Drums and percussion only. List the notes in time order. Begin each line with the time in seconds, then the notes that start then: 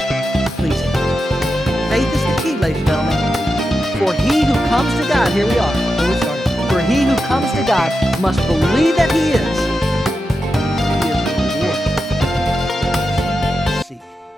0.23 cajon slap, tambourine
0.35 tambourine
0.46 cajon slap, tambourine
0.70 cajon bass, tambourine
0.83 tambourine
0.95 cajon bass, tambourine
1.08 tambourine
1.18 cajon slap, tambourine
1.31 tambourine
1.42 cajon slap, tambourine
1.66 cajon bass, tambourine
1.91 tambourine
2.15 tambourine
2.27 tambourine
2.38 cajon slap, tambourine
2.62 cajon bass, tambourine
2.74 tambourine
2.86 cajon bass, tambourine
3.10 tambourine
3.34 cajon slap, tambourine
3.58 tambourine
3.83 tambourine
4.06 cajon slap, tambourine
4.19 tambourine
4.30 cajon slap, tambourine
4.54 cajon bass, tambourine
4.78 tambourine
4.91 tambourine
5.01 cajon slap, tambourine
5.26 cajon slap, tambourine
5.50 cajon bass, tambourine
5.75 tambourine
5.99 tambourine
6.22 cajon slap, tambourine
6.46 cajon bass, tambourine
6.59 tambourine
6.70 cajon bass, tambourine
6.94 cajon slap, tambourine
7.07 tambourine
7.18 cajon slap, tambourine
7.42 tambourine
7.66 cajon slap, tambourine
7.90 cajon slap, tambourine
8.03 tambourine
8.13 cajon slap, tambourine
8.38 cajon bass, tambourine
8.50 tambourine
8.61 cajon bass, tambourine
8.85 cajon slap, tambourine
9.10 cajon slap, tambourine
9.34 cajon bass, tambourine
9.58 cajon slap, tambourine
9.82 tambourine
10.06 cajon slap, tambourine
10.30 cajon bass, tambourine
10.42 tambourine
10.54 cajon bass, tambourine
10.78 tambourine
10.90 tambourine
11.02 cajon slap, tambourine
11.26 tambourine
11.50 cajon slap, tambourine
11.74 cajon slap, tambourine
11.86 tambourine
11.97 cajon slap, tambourine
12.22 cajon bass, tambourine
12.34 tambourine
12.45 cajon slap, tambourine
12.59 tambourine
12.70 cajon slap, tambourine
12.82 tambourine
12.94 cajon slap, tambourine
13.18 cajon bass, tambourine
13.30 cajon slap
13.43 tambourine
13.66 tambourine
13.78 cajon slap, tambourine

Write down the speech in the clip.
to please Him. Faith is the key, ladies and gentlemen. For he who comes to God, here we are, where we started. For he who comes to God must believe that he is, and that he is a rewarder of those who seek